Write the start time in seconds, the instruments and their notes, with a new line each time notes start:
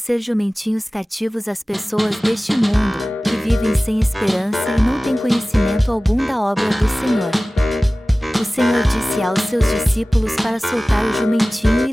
1.73 snare
1.98 snare
2.10 snare
2.23 snare
2.49 snare
2.62 snare
2.74 baritone saxophone C2, kick, closed hi-hat
3.00 clean electric guitar G4 A#4 D#5, closed hi-hat
3.24 baritone saxophone D#2, snare, closed hi-hat
3.50 clean electric guitar G4 A#4 D#5, kick, closed hi-hat
3.64 baritone saxophone D#2, closed hi-hat
3.75 kick, closed hi-hat
4.02 baritone saxophone G2, kick, closed hi-hat
4.14 baritone saxophone G2
4.27 snare, closed hi-hat
4.53 baritone saxophone F2, clean electric guitar G4 A#4 D#5, closed hi-hat
4.65 baritone saxophone D2
4.78 baritone saxophone C2, kick, closed hi-hat
5.04 clean electric guitar G4 A#4 D#5, closed hi-hat
5.17 closed hi-hat
5.29 snare, closed hi-hat
5.54 baritone saxophone D#2, clean electric guitar G4 A#4 D#5, kick, closed hi-hat
5.68 closed hi-hat
5.79 kick, closed hi-hat
6.06 baritone saxophone D#2, kick, closed hi-hat
6.18 baritone saxophone D#2
6.56 baritone saxophone G2, snare
6.70 baritone saxophone D2, snare
6.82 baritone saxophone C2, kick, crash
7.06 clean electric guitar G4 A#4 D#5, closed hi-hat
7.21 closed hi-hat
7.33 snare, clap, closed hi-hat
7.56 baritone saxophone D#2, clean electric guitar G4 A#4 D#5, kick, closed hi-hat
7.71 closed hi-hat
7.82 kick, closed hi-hat
8.09 baritone saxophone D#2, kick, closed hi-hat
8.21 baritone saxophone D#2
8.34 snare, clap, closed hi-hat
8.58 baritone saxophone F2, clean electric guitar G4 A#4 D#5, open hi-hat
8.72 baritone saxophone D2
8.85 baritone saxophone C2, kick, closed hi-hat
9.10 clean electric guitar G4 A#4 D#5, closed hi-hat
9.24 closed hi-hat
9.36 snare, clap, closed hi-hat
9.60 baritone saxophone D#2, clean electric guitar G4 A#4 D#5, kick, closed hi-hat
9.75 closed hi-hat
9.86 kick, closed hi-hat
10.13 baritone saxophone D#2, kick, closed hi-hat
10.25 baritone saxophone D#2
10.38 snare, clap, closed hi-hat
10.63 baritone saxophone F2, open hi-hat
10.75 baritone saxophone D2
10.88 baritone saxophone C2, kick, closed hi-hat
11.14 clean electric guitar G4 A#4 D#5, closed hi-hat
11.40 snare, clap, closed hi-hat
11.64 baritone saxophone D#2, clean electric guitar G4 A#4 D#5, kick, closed hi-hat
11.78 closed hi-hat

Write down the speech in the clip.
ser jumentinhos cativos às pessoas deste mundo, que vivem sem esperança e não têm conhecimento algum da obra do Senhor. O Senhor disse aos seus discípulos para soltar o jumentinho e